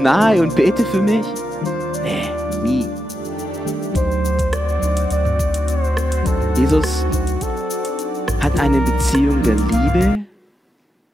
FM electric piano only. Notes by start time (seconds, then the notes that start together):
Already playing: D#3 A#3 C4 D4 F4
0.17 D#3 A#3 C4
0.21 D4 F4
1.61 D#3 G3 D4
1.67 F4
2.48 D#3 G3 A3
2.52 D4 F4
3.65 D#3 G3 A3 D4 G4
3.92 F#3 D4 D#4
3.98 C5
4.79 F#3 D4 D#4
4.84 C5
6.23 F#3 D4 D#4
6.28 C5
7.09 F#3 D4 D#4
7.15 C5
8.54 F3 D4 D#4
8.59 A#4
9.40 F3 D4 D#4
9.46 A#4